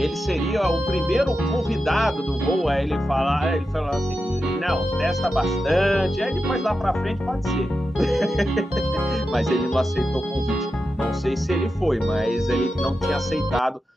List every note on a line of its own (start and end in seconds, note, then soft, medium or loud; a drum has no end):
0.00 0.34 G#4 loud
0.12 0.30 F3 medium
0.12 0.31 G#3 medium
0.12 0.31 C#4 medium
0.12 0.31 G#4 medium
0.25 0.55 C#2 medium
0.36 0.55 F3 medium
0.36 0.55 G#3 medium
0.36 0.56 C#4 medium
0.36 0.49 C#4 medium
0.36 0.50 F4 medium
0.36 0.56 G#4 medium
0.36 0.50 G#4 medium
0.36 0.50 C#5 medium
0.62 0.83 C2 medium
0.62 0.81 F3 medium
0.62 0.81 G#3 medium
0.62 0.81 C#4 medium
0.62 0.81 D#4 medium
0.62 1.23 C5 loud
0.87 1.18 C#2 medium
0.87 1.06 F3 medium
0.87 1.06 G#3 medium
0.87 1.06 C#4 medium
0.87 1.06 G#4 medium
1.13 1.32 F3 medium
1.13 1.32 G#3 medium
1.13 1.32 C#4 medium
1.13 1.32 F4 medium
1.26 1.36 C#2 medium
1.26 1.65 A#4 medium
1.38 1.58 D#2 medium
1.38 1.57 F3 medium
1.38 1.57 G#3 medium
1.38 1.57 C#4 medium
1.38 1.50 C#4 medium
1.38 1.51 F4 medium
1.38 1.57 G#4 loud
1.38 1.51 G#4 medium
1.38 1.51 C#5 medium
1.64 1.84 D2 medium
1.64 1.83 F3 medium
1.64 1.83 G#3 medium
1.64 1.83 C#4 medium
1.64 1.83 F4 medium
1.64 2.62 G#4 medium
1.89 2.09 C#2 loud
1.89 2.08 F3 medium
1.89 2.08 G#3 medium
1.89 2.08 C#4 medium
1.89 2.08 G#4 medium
2.15 2.33 F3 medium
2.15 2.33 G#3 medium
2.15 2.33 C#4 medium
2.15 2.33 G#4 medium
2.27 2.47 C#2 medium
2.40 2.59 F3 medium
2.40 2.59 G#3 medium
2.40 2.51 C#4 medium
2.40 2.59 C#4 medium
2.40 2.52 F4 medium
2.40 2.52 G#4 medium
2.40 2.59 G#4 medium
2.40 2.53 C#5 medium
2.65 2.75 C2 loud
2.65 2.84 F3 medium
2.65 2.84 G#3 medium
2.65 2.84 C#4 medium
2.65 2.84 G#4 medium
2.78 2.88 C#2 medium
2.90 3.20 C#2 loud
2.90 3.09 F3 loud
2.90 3.09 G#3 loud
2.90 3.10 C#4 medium
2.90 3.10 G#4 loud
3.16 3.34 F3 medium
3.16 3.34 G#3 medium
3.16 3.34 C#4 medium
3.16 3.35 G#4 loud
3.29 3.38 D#2 medium
3.41 3.61 F2 medium
3.41 3.53 C#4 medium
3.41 3.53 F4 medium
3.41 3.53 G#4 medium
3.41 3.66 C5 medium
3.41 3.54 C#5 medium
3.66 3.86 G1 medium
3.66 4.15 G#4 medium
3.92 4.11 F#1 loud
3.92 4.10 F#3 medium
3.92 4.10 A#3 medium
3.92 4.10 C#4 medium
3.92 4.39 F#4 loud
3.92 4.10 A#4 loud
4.17 4.36 F#3 medium
4.17 4.36 A#3 medium
4.17 4.36 C#4 medium
4.17 4.36 A#4 medium
4.30 4.49 F#1 medium
4.42 4.60 F#3 medium
4.42 4.61 A#3 medium
4.42 4.54 C#4 medium
4.42 4.61 C#4 medium
4.42 4.54 F#4 medium
4.42 4.61 A#4 medium
4.42 4.54 A#4 medium
4.42 4.55 C#5 loud
4.67 4.77 F1 medium
4.67 4.86 F#3 medium
4.67 4.86 A#3 medium
4.67 4.86 C#4 medium
4.67 4.86 A#4 medium
4.67 5.27 C5 loud
4.80 4.90 F#1 medium
4.92 5.22 F#1 medium
4.92 5.11 F#3 medium
4.92 5.11 A#3 medium
4.92 5.11 C#4 medium
4.92 5.11 A#4 medium
5.18 5.37 F#3 medium
5.18 5.37 A#3 medium
5.18 5.36 C#4 medium
5.18 5.36 A#4 medium
5.32 5.41 G#1 medium
5.32 5.70 A#4 loud
5.42 5.63 A#1 medium
5.42 5.62 F#3 medium
5.42 5.62 A#3 medium
5.42 5.54 C#4 medium
5.42 5.62 C#4 medium
5.42 5.55 F#4 medium
5.42 5.62 A#4 medium
5.42 5.55 A#4 medium
5.42 5.55 C#5 medium
5.68 5.89 G1 medium
5.68 5.87 F#3 medium
5.68 5.87 A#3 medium
5.68 5.87 C#4 medium
5.68 6.66 G#4 medium
5.68 5.87 A#4 medium
5.93 6.14 F#1 loud
5.93 6.12 F#3 medium
5.93 6.12 A#3 medium
5.93 6.12 C#4 medium
5.93 6.12 A#4 medium
6.20 6.38 F#3 medium
6.20 6.38 A#3 medium
6.20 6.38 C#4 medium
6.20 6.38 A#4 medium
6.32 6.51 F#1 medium
6.43 6.63 F#3 medium
6.43 6.63 A#3 medium
6.43 6.55 C#4 loud
6.43 6.63 C#4 medium
6.43 6.56 F#4 medium
6.43 6.56 A#4 medium
6.43 6.63 C5 medium
6.43 6.57 C#5 medium
6.69 6.79 F1 medium
6.69 6.88 F#3 medium
6.69 6.88 A#3 medium
6.69 6.88 C#4 medium
6.69 6.88 A#4 medium
6.83 6.92 F#1 medium
6.94 7.25 F#1 medium
6.94 7.13 F#3 loud
6.94 7.13 A#3 loud
6.94 7.13 C#4 medium
6.94 7.13 A#4 loud
7.20 7.39 F#3 medium
7.20 7.39 A#3 medium
7.20 7.39 C#4 medium
7.20 7.39 A#4 loud
7.33 7.43 G#1 medium
7.45 7.65 A#1 medium
7.45 7.63 F#3 loud
7.45 7.64 A#3 medium
7.45 7.64 C#4 medium
7.45 7.57 C#4 medium
7.45 7.57 F#4 medium
7.45 7.64 A#4 loud
7.45 7.58 A#4 medium
7.45 7.58 C#5 medium
7.70 7.90 D2 medium
7.70 7.89 F#3 medium
7.70 7.89 A#3 medium
7.70 7.89 C#4 medium
7.70 7.89 A#4 medium
7.95 8.15 C#2 loud
7.95 8.14 F3 medium
7.95 8.14 G#3 medium
7.95 8.14 C#4 medium
7.95 8.14 G#4 medium
7.95 8.43 G#4 loud
8.20 8.39 F3 medium
8.20 8.39 G#3 medium
8.20 8.39 C#4 medium
8.20 8.39 D#4 medium
8.34 8.54 C#2 medium
8.46 8.65 F3 medium
8.46 8.64 G#3 medium
8.46 8.64 C#4 medium
8.46 8.58 C#4 medium
8.46 8.58 F4 medium
8.46 8.65 G#4 medium
8.46 8.59 G#4 medium
8.46 8.59 C#5 medium
8.71 8.81 C2 medium
8.71 8.90 F3 medium
8.71 8.90 G#3 medium
8.71 8.90 C#4 medium
8.71 8.90 F4 medium
8.71 9.24 C5 loud
8.84 8.94 C#2 medium
8.96 9.26 C#2 medium
8.96 9.12 F3 medium
8.96 9.15 F3 medium
8.96 9.15 G#3 medium
8.96 9.12 C#4 medium
8.96 9.15 C#4 medium
8.96 9.12 G#4 loud
8.96 9.15 G#4 loud
9.22 9.40 F3 medium
9.22 9.41 G#3 medium
9.22 9.40 C#4 medium
9.22 9.40 G#4 medium
9.27 9.34 A4 medium
9.34 9.44 D#2 medium
9.34 9.73 A#4 medium
9.46 9.65 F3 medium
9.46 9.65 G#3 medium
9.46 9.65 C#4 medium
9.46 9.59 C#4 medium
9.46 9.59 F4 loud
9.46 9.65 G#4 loud
9.46 9.59 G#4 loud
9.46 9.60 C#5 loud
9.59 muted fingered electric bass stroke soft
9.72 9.92 F2 medium
9.72 9.91 F3 medium
9.72 9.91 G#3 medium
9.72 9.91 C#4 medium
9.72 10.69 G#4 medium
9.72 9.91 G#4 medium
9.97 10.17 C#2 loud
9.97 10.16 F3 medium
9.97 10.16 G#3 medium
9.97 10.16 C#4 medium
9.97 10.16 G#4 loud
10.23 10.42 F3 medium
10.23 10.42 G#3 medium
10.23 10.42 C#4 medium
10.23 10.42 G#4 medium
10.35 10.55 C#2 medium
10.48 10.67 F3 medium
10.48 10.67 G#3 medium
10.48 10.60 C#4 medium
10.48 10.67 C#4 medium
10.48 10.60 F4 medium
10.48 10.67 G#4 medium
10.48 10.61 G#4 medium
10.48 10.61 C#5 medium
10.73 10.83 C2 medium
10.73 10.92 F3 medium
10.73 10.92 G#3 medium
10.73 10.92 C#4 medium
10.73 10.92 G#4 loud
10.86 10.96 C#2 loud
10.98 11.28 C#2 medium
10.98 11.15 F3 medium
10.98 11.18 F3 loud
10.98 11.18 G#3 loud
10.98 11.15 C#4 medium
10.98 11.18 C#4 loud
10.98 11.15 G#4 loud
10.98 11.18 G#4 loud
11.24 11.42 F3 medium
11.24 11.43 G#3 medium
11.24 11.43 C#4 medium
11.24 11.43 G#4 medium
11.37 11.47 D#2 medium
11.49 11.69 F2 medium
11.49 11.61 C#4 medium
11.49 11.62 F4 medium
11.49 11.62 G#4 medium
11.49 11.73 A#4 medium
11.49 11.62 C#5 loud
11.75 11.94 G1 medium
11.75 12.23 G#4 medium
12.00 12.19 F#1 medium
12.00 12.18 F#3 medium
12.00 12.19 A#3 medium
12.00 12.19 C#4 medium
12.00 12.19 A#4 loud
12.00 12.72 A#4 medium
12.25 12.43 F#3 medium
12.25 12.44 A#3 medium
12.25 12.44 C#4 medium
12.25 12.44 A#4 medium
12.38 12.57 F#1 medium
12.50 12.69 F#3 medium
12.50 12.69 A#3 medium
12.50 12.62 C#4 medium
12.50 12.69 C#4 medium
12.50 12.62 F#4 medium
12.50 12.69 A#4 medium
12.50 12.63 A#4 medium
12.50 12.63 C#5 loud
12.75 12.85 F1 medium
12.75 12.94 F#3 medium
12.75 12.94 A#3 medium
12.75 12.94 C#4 medium
12.75 12.94 A#4 medium
12.75 12.89 C#5 loud
12.88 12.98 F#1 medium
13.01 13.30 F#1 medium
13.01 13.19 F#3 medium
13.01 13.17 F#3 medium
13.01 13.20 A#3 medium
13.01 13.17 C#4 medium
13.01 13.20 C#4 medium
13.01 13.20 A#4 loud
13.01 13.18 A#4 loud
13.01 13.49 C5 loud
13.25 13.44 F#3 medium
13.25 13.44 A#3 medium
13.25 13.44 C#4 medium
13.25 13.44 A#4 medium
13.40 13.49 G#1 medium
13.51 13.59 A#1 medium
13.51 13.59 F#3 medium
13.51 13.59 A#3 medium
13.51 13.59 C#4 medium
13.51 13.59 F#4 medium
13.51 13.59 A#4 loud
13.51 13.59 A#4 medium
13.51 13.59 C#5 loud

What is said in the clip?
ele seria o primeiro convidado do voo. Aí ele fala, ele falou assim: não, testa bastante. Aí depois lá para frente pode ser. mas ele não aceitou o convite. Não sei se ele foi, mas ele não tinha aceitado